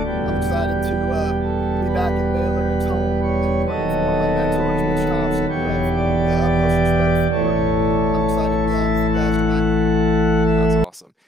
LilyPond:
<<
  \new Staff \with { instrumentName = "Pipe organ" } { \time 4/4 \key e \dorian \tempo 4 = 66 g'4. a'8 b'4. cis''8 | dis''4 b'4 cis''8 d''8 d''4 | cis''4. e''8 fis''4. e''8 | }
  \new Staff \with { instrumentName = "Pipe organ" } { \clef bass \time 4/4 \key e \dorian <e,, e, g b>1 | <dis,, dis, fis b a'>2 <e,, e, e b g'>2 | <a,, a, e a a'>1 | }
>>